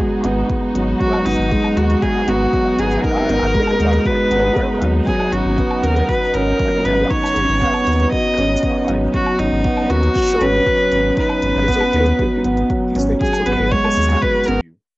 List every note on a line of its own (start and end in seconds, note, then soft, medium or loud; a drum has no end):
0.00 0.75 F#3 medium
0.00 0.50 G#3 loud
0.00 5.07 G#3 medium
0.00 0.25 B3 medium
0.00 13.20 B3 medium
0.00 3.04 D#4 medium
0.00 13.21 D#4 medium
0.00 0.13 F#4 medium
0.00 6.70 F#4 medium
0.00 0.24 G#4 loud
0.24 0.43 G#1 loud
0.24 0.49 B3 loud
0.24 closed hi-hat medium
0.49 0.74 G#3 medium
0.49 kick loud
0.49 closed hi-hat soft
0.75 0.94 G#1 medium
0.75 0.99 F#3 medium
0.75 closed hi-hat medium
1.00 1.25 F#3 medium
1.00 1.27 F#4 medium
1.00 kick loud
1.00 closed hi-hat soft
1.13 low woodblock medium
1.26 1.35 G#1 loud
1.26 1.40 B3 medium
1.26 1.79 D#4 loud
1.26 closed hi-hat medium
1.38 1.57 G#1 medium
1.51 1.75 G#3 loud
1.51 kick loud
1.51 closed hi-hat soft
1.64 low woodblock medium
1.76 1.95 D#2 medium
1.76 2.01 G#3 medium
1.76 2.04 F#4 medium
1.76 closed hi-hat medium
1.90 closed hi-hat soft
2.02 2.17 F#4 medium
2.02 2.30 G#4 loud
2.02 kick loud
2.02 closed hi-hat soft
2.27 2.46 G#1 loud
2.27 2.52 B3 loud
2.27 2.81 F#4 loud
2.27 closed hi-hat medium
2.53 2.77 F#3 medium
2.53 kick loud
2.53 closed hi-hat soft
2.78 2.97 G#1 medium
2.78 3.03 B3 medium
2.78 3.04 G#4 loud
2.78 closed hi-hat medium
3.04 3.28 D#4 medium
3.04 4.08 A#4 loud
3.04 kick loud
3.04 closed hi-hat soft
3.17 low woodblock medium
3.29 3.38 G#1 loud
3.29 3.44 B3 medium
3.29 closed hi-hat medium
3.42 3.61 G#1 medium
3.55 3.79 G#3 medium
3.55 kick loud
3.55 closed hi-hat soft
3.67 low woodblock medium
3.80 3.99 D#2 medium
3.80 4.04 G#3 medium
3.80 closed hi-hat medium
3.93 closed hi-hat soft
4.06 4.20 F#4 medium
4.06 4.82 B4 loud
4.06 kick loud
4.06 closed hi-hat soft
4.31 4.50 G#1 loud
4.31 4.55 B3 medium
4.31 closed hi-hat medium
4.56 4.81 G#3 medium
4.56 kick loud
4.56 closed hi-hat soft
4.82 5.01 D#2 medium
4.82 5.06 F#3 medium
4.82 closed hi-hat medium
5.07 5.31 F#3 medium
5.07 14.61 C#4 medium
5.07 5.34 G#4 medium
5.07 kick loud
5.07 closed hi-hat soft
5.20 low woodblock medium
5.32 5.42 G#1 loud
5.32 5.47 C#4 medium
5.32 5.85 F#4 medium
5.32 closed hi-hat medium
5.45 5.64 G#1 medium
5.58 5.82 B3 loud
5.58 kick loud
5.58 closed hi-hat soft
5.71 low woodblock medium
5.83 6.02 D#2 medium
5.83 6.08 B3 medium
5.83 6.11 A#4 medium
5.83 closed hi-hat medium
5.96 closed hi-hat soft
6.09 6.23 F#4 medium
6.09 6.36 B4 loud
6.09 kick loud
6.09 closed hi-hat soft
6.34 6.53 G#1 loud
6.34 6.58 C#4 medium
6.34 6.87 A#4 loud
6.34 closed hi-hat medium
6.59 6.84 F#3 medium
6.59 kick loud
6.59 closed hi-hat soft
6.85 7.04 G#1 medium
6.85 7.09 C#4 medium
6.85 7.12 B4 loud
6.85 closed hi-hat medium
7.11 7.35 D#4 medium
7.11 8.12 C#5 loud
7.11 kick loud
7.11 closed hi-hat soft
7.24 low woodblock medium
7.36 7.45 G#1 loud
7.36 7.51 C#4 medium
7.36 closed hi-hat medium
7.49 7.67 G#1 medium
7.61 7.86 B3 loud
7.61 kick loud
7.61 closed hi-hat soft
7.74 low woodblock medium
7.87 8.06 D#2 medium
7.87 8.11 B3 medium
7.87 closed hi-hat medium
8.00 closed hi-hat soft
8.12 8.27 F#4 medium
8.12 8.85 D#5 loud
8.12 kick loud
8.12 closed hi-hat soft
8.38 8.56 G#1 loud
8.38 8.62 C#4 loud
8.38 closed hi-hat medium
8.63 8.88 B3 medium
8.63 kick loud
8.63 closed hi-hat soft
8.88 9.07 G#1 medium
8.88 9.13 F#3 medium
8.88 closed hi-hat medium
9.14 9.38 F#3 medium
9.14 9.41 F#4 loud
9.14 kick medium
9.14 closed hi-hat soft
9.26 low woodblock medium
9.39 9.49 G#1 loud
9.39 9.54 C#4 medium
9.39 9.92 D#4 loud
9.39 closed hi-hat medium
9.52 9.71 G#1 medium
9.64 9.89 B3 loud
9.64 kick loud
9.64 closed hi-hat soft
9.77 low woodblock medium
9.90 10.09 D#2 medium
9.90 10.14 B3 medium
9.90 10.43 F#4 loud
9.90 closed hi-hat medium
10.03 closed hi-hat soft
10.15 10.30 F#4 medium
10.15 kick medium
10.15 closed hi-hat soft
10.41 10.60 G#1 loud
10.41 10.65 C#4 loud
10.41 11.18 B4 loud
10.41 closed hi-hat medium
10.66 10.91 F#3 medium
10.66 kick loud
10.66 closed hi-hat soft
10.92 11.11 G#1 medium
10.92 11.16 C#4 medium
10.92 closed hi-hat medium
11.17 11.41 D#4 medium
11.17 12.66 B4 loud
11.17 kick loud
11.17 closed hi-hat soft
11.29 low woodblock medium
11.42 11.52 G#1 loud
11.42 11.57 C#4 medium
11.42 closed hi-hat medium
11.55 11.74 G#1 medium
11.68 11.92 B3 loud
11.68 kick loud
11.68 closed hi-hat soft
11.81 low woodblock medium
11.93 12.12 D#2 loud
11.93 12.18 B3 medium
11.93 closed hi-hat medium
12.06 closed hi-hat soft
12.19 12.34 F#4 medium
12.19 kick loud
12.19 closed hi-hat soft
12.44 12.63 G#1 medium
12.44 12.59 B3 medium
12.44 closed hi-hat medium
12.57 closed hi-hat soft
12.70 12.94 F#3 medium
12.70 kick loud
12.70 closed hi-hat soft
12.95 13.14 G#1 medium
12.95 13.10 C#4 loud
12.95 closed hi-hat medium
13.20 13.45 F#3 medium
13.20 14.61 G#3 medium
13.20 13.48 G#4 loud
13.20 kick loud
13.20 closed hi-hat soft
13.33 low woodblock medium
13.46 13.56 G#1 loud
13.46 13.61 B3 medium
13.46 13.73 B4 loud
13.46 closed hi-hat medium
13.59 13.78 G#1 medium
13.67 14.61 D#4 medium
13.72 13.96 G#3 loud
13.72 14.23 C#5 loud
13.72 kick loud
13.72 closed hi-hat soft
13.84 low woodblock medium
13.97 14.16 D#2 medium
13.97 14.22 G#3 medium
13.97 closed hi-hat medium
14.10 closed hi-hat soft
14.22 14.37 F#4 medium
14.22 14.49 B4 loud
14.22 kick loud
14.22 closed hi-hat soft
14.33 14.61 F#4 medium
14.47 14.61 G#1 medium
14.47 14.61 B3 medium
14.47 14.61 A#4 loud
14.47 closed hi-hat medium